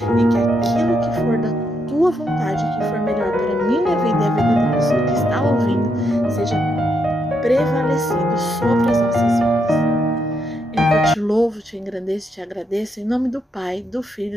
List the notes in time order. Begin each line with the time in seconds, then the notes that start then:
0.08 A#2 A#3 F4 A#4
0.35 D5
0.48 D#5
0.62 A#2 A#3 G#4 F5
0.76 D#5
0.88 D5
1.02 F5
1.16 D#3 A#3 F#4 D#5
2.27 D#3 F#5
2.54 F5
2.80 G#3 D#5
3.07 C#5
3.20 A#4
3.33 F#3 B4
3.60 A#4
3.85 F3 G#4
4.13 D#3
4.38 A#2 F5
4.56 D#5
4.65 D3
4.73 D5
4.90 B2 D#5
5.08 F5
5.17 G#2
5.26 D#5
5.43 A#2 A#4
5.71 B2
5.98 A#2
6.11 D5
6.24 G#2 D#5
6.38 F5
6.51 D#3 F#5
6.78 F5
7.04 D#5
7.31 C#5
7.57 D#3 B4
7.83 A#4
8.10 F3 G#4
8.62 A#2 A#4
8.88 D5
9.14 A#2 F5
9.41 D5
9.68 D#3 A#3 D#4 D#5
10.77 D#3 D#4 G5
10.91 D#5
11.04 F5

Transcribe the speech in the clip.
e que aquilo que for da tua vontade, que for melhor para a minha vida e a vida da pessoa que está ouvindo, seja prevalecido sobre as nossas vidas. Eu que eu te louvo, te engrandeço, te agradeço em nome do Pai, do Filho